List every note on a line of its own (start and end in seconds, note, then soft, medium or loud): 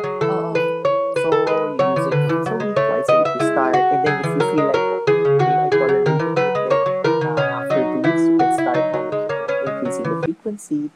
0.00 0.19 F#3 medium
0.00 0.19 G#4 medium
0.21 1.13 E3 medium
0.21 0.52 A4 medium
0.55 0.84 B4 medium
0.85 1.15 C#5 loud
1.16 1.31 B4 medium
1.32 1.47 A4 medium
1.47 1.70 G#3 medium
1.47 1.78 B4 medium
1.79 1.96 F#3 medium
1.79 2.11 C#5 loud
1.97 2.11 E3 medium
2.12 2.28 D3 medium
2.12 2.74 B4 loud
2.30 2.45 E3 medium
2.46 2.61 F#3 medium
2.60 2.76 G#3 medium
2.77 3.00 A3 medium
2.77 3.07 C#5 loud
3.08 3.32 B3 medium
3.08 3.25 D#5 loud
3.25 3.41 E5 loud
3.39 3.87 G#3 medium
3.39 3.72 E4 medium
3.73 4.05 F#4 loud
4.06 4.22 F#3 medium
4.06 4.38 G#4 loud
4.23 4.39 E3 medium
4.40 4.55 F#3 medium
4.40 4.71 A#4 loud
4.58 4.72 G#3 medium
4.74 4.97 F#3 medium
4.74 5.05 A#4 loud
5.07 5.22 E3 medium
5.07 5.38 G#4 loud
5.25 5.39 C#3 medium
5.39 5.63 D#3 medium
5.39 5.71 F#4 medium
5.72 5.88 E3 medium
5.72 6.04 G#4 loud
5.89 6.04 F#3 medium
6.06 6.19 D#3 medium
6.06 6.36 A#4 loud
6.19 6.36 E3 medium
6.36 6.53 F#3 medium
6.36 6.69 B4 loud
6.55 6.70 G#3 medium
6.70 6.85 A#3 medium
6.70 7.03 C#5 medium
6.86 7.03 F#3 medium
7.04 7.21 E3 medium
7.04 7.36 A#4 loud
7.21 7.37 D#3 medium
7.37 7.61 B2 medium
7.37 7.69 C#4 medium
7.70 7.95 F#3 medium
7.70 8.03 D#4 medium
8.04 8.54 E3 medium
8.04 8.38 E4 medium
8.39 8.57 F#4 medium
8.58 8.74 E4 medium
8.74 8.91 F#3 medium
8.74 9.26 D#4 medium
8.94 9.10 F#3 medium
9.12 9.29 G#3 medium
9.29 9.47 A#3 medium
9.29 9.48 C#4 medium
9.48 9.65 B3 medium
9.48 10.19 C#4 medium
9.67 9.84 G#3 medium
9.85 10.03 F#3 medium
10.04 10.21 E3 medium
10.22 10.26 D#3 medium
10.22 10.26 B3 medium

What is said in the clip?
Oo. So, you use it once a week, twice a week, you start. And then if you feel like, oh, okay, I'm tolerating it, then um, after two weeks, you can start on, on increasing the frequency.